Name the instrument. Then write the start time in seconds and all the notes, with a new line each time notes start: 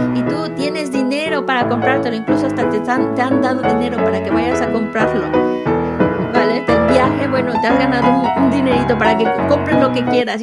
grand piano
Already playing: B1 B2 F#3 B3 B4 D#5
0.26 E3 G#4 B4 E5
0.59 F#3 A4
0.93 G#3 B4
1.26 F#3 A4
1.61 A1 A2
1.82 A4 C#5 F#5
1.94 E3 A3 C#4
2.28 G#1 G#2 G#4 B4 E5
2.61 E3 B3 E4 G#4 B4
2.96 A2 C#4 E4 A4
3.31 G#2 B3 E4 A4 C#5
3.63 E2 G#3 A4 C#5 F#5
3.98 F#2 A3 A4 C#5 E5
4.30 E2 E3
4.51 G#4 B4 E5
4.66 E3 G#3 B3
4.99 D#2 D#3 F#4 B4 D#5
5.33 F#3 B3 D#4 F#4 B4
5.66 E1 E2 A4
5.99 B0 B1 E4 G#4 B4
6.34 E3 G#3 B3 G#4 B4 E5
6.68 E1 E2 D5
6.88 G#4 B4 E5
7.03 G#1 G#2
7.36 E3 G#3 B3
7.55 A5
7.69 C#2 C#3 C#5 F5 G#5
8.02 F3 G#3 B3 F5 G#5 B5
8.24 E5 F#5 A#5
8.36 F#1 F#2
8.71 C#1 C#2 G#5
9.04 E3 F#3 C#4 E5 F#5 A#5
9.25 A#4 C#5 F#5
9.38 F#1 F#2
9.72 B1 B2 B4 D#5 G#5
10.06 D#3 A3 B3 B4 D#5 F#5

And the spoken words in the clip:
Y tú tienes dinero para comprártelo, incluso hasta te han, te han dado dinero para que vayas a comprarlo. ¿Vale? Del viaje, bueno, te has ganado un, un, dinerito para que compres lo que quieras